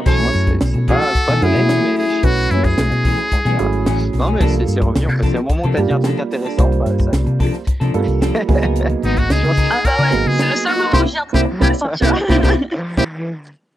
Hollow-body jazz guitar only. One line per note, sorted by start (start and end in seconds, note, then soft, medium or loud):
0.07 0.57 A4 medium
0.90 1.39 F#4 medium
1.45 1.97 E4 medium
1.99 2.26 E4 medium
2.26 2.52 C#4 medium
2.53 2.66 C#4 medium
2.66 4.15 E4 medium
9.05 9.18 B3 medium
9.18 9.30 D#4 medium
9.31 9.86 D#4 medium
9.86 10.26 F#4 medium
10.26 10.67 F4 medium
10.68 10.93 D#4 medium
10.93 11.02 C4 medium
10.93 11.03 E4 medium
10.93 11.02 G4 medium
11.34 11.44 C4 medium
11.34 11.43 E4 loud
11.34 11.43 G4 medium
11.62 11.71 C4 medium
11.62 11.71 E4 medium
11.62 11.71 G4 medium
12.03 12.12 C4 medium
12.03 12.12 E4 medium
12.03 12.12 G4 medium
12.30 12.39 C4 medium
12.30 12.39 E4 medium
12.30 12.39 G4 medium
12.44 12.52 C4 medium
12.44 12.53 E4 medium
12.44 12.52 G4 medium
12.98 13.05 C4 medium
12.98 13.05 E4 medium
12.98 13.05 G4 medium